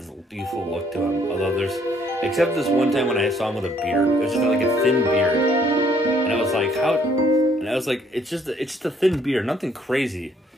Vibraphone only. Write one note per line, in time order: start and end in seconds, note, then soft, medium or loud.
0.39 0.57 G5 medium
0.67 0.85 D5 soft
0.95 1.14 F5 soft
1.38 1.56 G4 medium
1.95 2.13 B4 medium
2.08 2.27 G5 medium
2.37 2.55 D5 medium
2.65 2.83 F5 medium
3.08 3.26 G4 medium
3.64 3.83 B4 medium
3.78 3.97 F5 medium
4.07 4.25 D5 medium
4.35 4.53 D#5 medium
4.63 4.82 D5 medium
4.78 4.96 G4 medium
5.05 5.24 D#5 medium
5.34 5.52 C5 medium
5.48 5.67 F5 medium
5.76 5.95 D5 medium
6.05 6.23 D#5 medium
6.33 6.51 D5 medium
6.47 6.66 G4 medium
6.75 6.94 D#5 medium
7.04 7.17 C5 medium
7.18 7.44 C5 medium